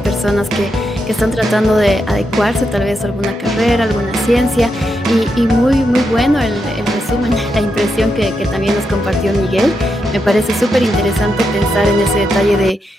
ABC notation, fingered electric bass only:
X:1
M:4/4
L:1/16
Q:1/4=132
K:Emix
V:1 name="Fingered electric bass" clef=bass
B,,,2 F,,,2 F,,,2 G,,,3 z A,,, B,,, B,,2 F,,,2 | E,,2 B,,,2 D,,2 C,,4 B,,,3 z B,,, =G,, | F,,2 C,,2 C,,2 D,,3 z E,, F,,3 =C,,2 | B,,,2 F,,,2 E,,,2 F,,,4 A,,,3 z G,,, D,, |
C,,2 G,,,2 G,,,2 A,,,3 z B,,, C,,3 ^E,,2 | E,,2 B,,,2 A,,,2 B,,,2 D,, C,, z D,, E,, z F,, G,, | E,,2 B,,,2 D,,2 E,,2 B,,,2 C,,2 C,,2 =C,,2 |]